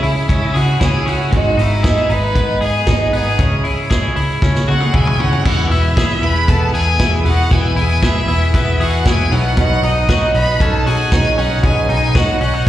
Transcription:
Already playing: C#3 C#4 E4 G#4 E5
0.03 C#2 G#3 C#4 E4, open hi-hat
0.29 C#2 C#3 G#3 C#4 E4 E5, kick, hi-hat pedal, ride
0.54 C#3 G#3 C#4 E4 F#4 G#4 F#5, open hi-hat
0.80 C#2 C#3 G#3 C#4 E4 G#4 G#5, kick, snare, hi-hat pedal, ride
1.07 C#2 G#3 C#4 E4 F#4 F#5, open hi-hat
1.32 G#1 G#2 D#3 G#3 B3 D#4 F#4 F#5, kick, hi-hat pedal, ride
1.58 G#1 G#3 B3 D#4 E4 E5, open hi-hat
1.83 G#2 D#3 G#3 B3 D#4 G#4, kick, snare, hi-hat pedal, ride
2.09 G#1 G#3 B3 D#4 B4 B5, open hi-hat
2.35 G#1 D#3 G#3 B3 D#4, kick, hi-hat pedal, ride
2.61 G#2 G#3 B3 D#4 G#4 G#5, open hi-hat
2.87 G#1 G#2 D#3 G#3 B3 D#4, kick, snare, hi-hat pedal, ride
3.13 G#1 G#3 B3 D#4 G#4 G#5, open hi-hat
3.39 C#2 C#3 G#3 C#4 E4, kick, hi-hat pedal, ride
3.65 C#2 G#3 C#4 E4, open hi-hat
3.90 C#3 G#3 C#4 E4 G#4, kick, snare, hi-hat pedal, ride
4.16 C#2 G#3 C#4 E4, open hi-hat
4.42 C#2 C#3 G#3 C#4 E4, kick, snare
4.55 snare
4.67 C#3 G#3 C#4 E4 F#4 F#5, high tom
4.81 G#4, high tom
4.93 C#2 C#3 G#3 C#4 E4 G#4 G#5, kick, mid tom
5.07 mid tom
5.19 C#2 G#3 C#4 E4 F#4 F#5, floor tom
5.33 floor tom
5.45 E1 E3 G#3 B3 E4 F#4 F#5, kick, crash
5.70 E1 G#3 B3 E4 E5, open hi-hat
5.96 E3 G#3 B3 E4 G#4 E5, kick, snare, hi-hat pedal, ride
6.22 E1 G#3 B3 E4 B4 B5, open hi-hat
6.47 E1 E3 G#3 B3 E4 A4 A5, kick, hi-hat pedal, ride
6.73 E2 G#3 B3 E4 G#4 G#5, open hi-hat
6.99 E1 E3 G#3 B3 E4, kick, snare, hi-hat pedal, ride
7.25 E1 G#3 B3 E4 F#4 F#5, open hi-hat
7.51 E1 E3 G#3 B3 E4 G#4 G#5, kick, hi-hat pedal, ride
7.76 E1 G#3 B3 E4 G#4 G#5, open hi-hat
8.03 E3 G#3 B3 E4 G#4 E5, kick, snare, hi-hat pedal, ride
8.28 E1 G#3 B3 E4, open hi-hat
8.54 E1 E3 G#3 B3 E4 E5, kick, hi-hat pedal, ride
8.79 E2 G#3 B3 E4 F#4 G#4 F#5, open hi-hat
9.04 E1 E3 G#3 B3 E4 G#4 G#5, kick, snare, hi-hat pedal, ride
9.30 B1 B2 F#3 C#4 D#4 F#4 F#5, open hi-hat
9.56 B2 D#3 F#3 C#4 D#4 F#4 F#5, kick, hi-hat pedal, ride
9.82 B1 F#3 C#4 D#4 D#5, open hi-hat
10.07 B2 D#3 F#3 C#4 D#4 F#4, kick, snare, hi-hat pedal, ride
10.34 B1 F#3 C#4 D#4 B4 B5, open hi-hat
10.59 B1 D#3 F#3 C#4 D#4 A4 A5, kick, hi-hat pedal, ride
10.84 B2 F#3 C#4 D#4 F#4 G#4 G#5, open hi-hat
11.11 B1 B2 D#3 F#3 C#4 D#4, kick, snare, hi-hat pedal, ride
11.37 B1 F#3 C#4 D#4 F#4 F#5, open hi-hat
11.63 B1 B2 D#3 F#3 C#4 D#4 G#4 G#5, kick, hi-hat pedal, ride
11.89 B1 F#3 C#4 D#4 G#4 G#5, open hi-hat
12.14 B2 D#3 F#3 C#4 D#4 F#4 F#5, kick, snare, hi-hat pedal, ride
12.40 B1 F#3 C#4 D#4 F#4 F#5, open hi-hat
12.54 D#4

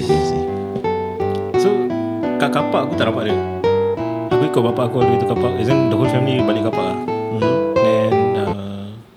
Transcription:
0.09 E2 B3 G4
0.48 G2
0.84 F#2 A4
1.20 G2 G4
1.54 B2 F#4
1.90 A2 E4
2.23 B2 B3 D4
2.59 A2 D4
2.93 G2 E4
3.29 F#2 C#4 F#4
3.64 G2 A#4
3.97 A#2 E4
4.31 B2 D4 F#4
4.69 A2
5.01 G2 G4
5.36 F#2 F#4
5.70 G2 E4
6.05 A2 D4
6.39 G#2 E4
6.73 B2 G#4
7.08 A2 A4
7.42 G2 E4 B4
7.76 A2 C5
8.12 G2 G4
8.47 F2 F4 A4

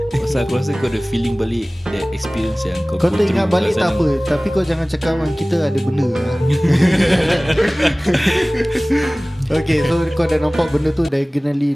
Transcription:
0.11 C2 A4, open hi-hat
0.38 G4
0.49 G2, closed hi-hat
0.73 E3 A#3 D4, open hi-hat
0.86 G1, open hi-hat
1.25 closed hi-hat
1.62 F1, open hi-hat
1.86 F3 A3 D#4 G4
2.00 C2 A4, closed hi-hat
2.23 F3 A3 D#4 G4 C5, open hi-hat
2.37 C2, open hi-hat
2.74 D#2, closed hi-hat
3.00 open hi-hat
3.12 F2 F3 A3 D#4 G4, open hi-hat
3.51 A4, closed hi-hat
3.73 F2 C5
3.88 C2, open hi-hat
4.26 F3 A3 D#4 G4, closed hi-hat
4.49 C#2
4.63 C2, open hi-hat
5.01 E3 A#3 D4 E4, closed hi-hat
5.26 G4, open hi-hat
5.39 G2, open hi-hat
5.64 G4
5.78 closed hi-hat
6.02 B4
6.15 E2 E3 B3 D4 G4, open hi-hat
6.40 A4
6.53 closed hi-hat
6.76 G4, open hi-hat
6.90 A1
7.03 floor tom
7.16 floor tom
7.28 G3 A#3 C#4, snare
7.52 kick, crash
7.66 D2, snare
7.90 kick
8.04 F4, closed hi-hat
8.30 A4
8.41 A1, open hi-hat
8.78 D2, closed hi-hat
9.02 G3 B3 F4 A4, open hi-hat
9.16 G1, open hi-hat
9.54 G4, closed hi-hat
9.78 B4, open hi-hat
9.92 D2, open hi-hat
10.29 closed hi-hat
10.53 A#3 D4 E4, open hi-hat
10.67 C2, open hi-hat
11.05 closed hi-hat

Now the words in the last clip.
Pasal aku rasa kau ada feeling balik That experience yang kau, Kau go teringat through balik tak apa Tapi kau jangan cakap Yang kita ada benda lah. Okay so kau dah nampak benda tu Diagonally